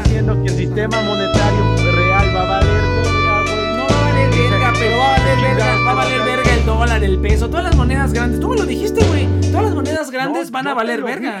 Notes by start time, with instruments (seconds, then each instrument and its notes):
0.05 fingered electric bass B1, tonewheel organ D4 D#4 G4 A#4, kick, closed hi-hat
0.48 tonewheel organ B3 D4 F#4 A4, closed hi-hat
0.91 overdriven electric guitar E5, closed hi-hat
1.34 fingered electric bass A1, overdriven electric guitar B4, snare, closed hi-hat
1.77 overdriven electric guitar D5, closed hi-hat
2.19 overdriven electric guitar E5, kick, closed hi-hat
2.61 fingered electric bass F#1, overdriven electric guitar B4, kick, closed hi-hat
3.04 overdriven electric guitar D5, closed hi-hat
3.46 overdriven electric guitar E5, closed hi-hat
3.89 fingered electric bass A1, overdriven electric guitar B4, snare, closed hi-hat
4.32 overdriven electric guitar D5, closed hi-hat
4.75 overdriven electric guitar E5, closed hi-hat
5.16 fingered electric bass B1, tonewheel organ B3 D4 F#4 A4, overdriven electric guitar B4, kick, closed hi-hat
5.59 overdriven electric guitar D5, closed hi-hat
6.02 overdriven electric guitar D5, snare, closed hi-hat
6.44 fingered electric bass C#2, snare, closed hi-hat
6.87 closed hi-hat
7.29 kick, closed hi-hat
7.72 fingered electric bass D2, kick, closed hi-hat
8.15 closed hi-hat
8.57 closed hi-hat
9.00 fingered electric bass F#2, snare, closed hi-hat
9.42 closed hi-hat
9.85 closed hi-hat